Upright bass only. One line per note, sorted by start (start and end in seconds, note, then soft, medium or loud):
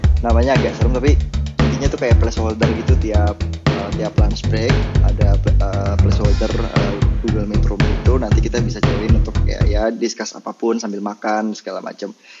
0.04 0.16 D2 loud
0.30 0.41 D2 loud
0.56 0.67 D2 medium
0.82 0.93 D2 medium
1.07 1.19 D2 loud
1.33 1.45 D2 medium
1.59 1.71 D2 loud
1.85 1.97 D3 medium
2.11 2.23 E2 loud
2.37 2.48 E2 loud
2.63 2.74 E2 loud
2.89 3.00 E2 medium
3.14 3.26 E2 loud
3.40 3.52 E2 medium
3.66 3.78 E2 medium
3.92 4.04 E3 medium
4.18 4.29 G1 medium
4.44 4.55 G1 medium
4.69 4.81 G1 medium
4.96 5.07 G1 medium
5.21 5.33 G1 loud
5.47 5.59 G1 medium
5.73 5.85 G1 medium
5.99 6.10 G2 medium
6.25 6.36 E1 loud
6.50 6.62 E1 medium
6.76 6.88 E1 medium
7.02 7.14 E1 medium
7.28 7.40 E1 loud
7.54 7.66 E1 loud
7.80 7.91 E1 loud
8.06 8.17 E2 medium
8.32 8.43 E1 loud
8.57 8.69 E1 medium
8.83 8.95 E1 loud
9.09 9.21 E1 medium
9.35 9.47 E1 loud
9.61 9.72 E1 loud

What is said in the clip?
namanya agak serem tapi intinya tuh kayak placeholder gitu tiap eh, tiap lunch break ada eh, placeholder eh, Google Meet Room gitu. Nanti kita bisa join untuk ya ya discuss apa pun sambil makan segala macam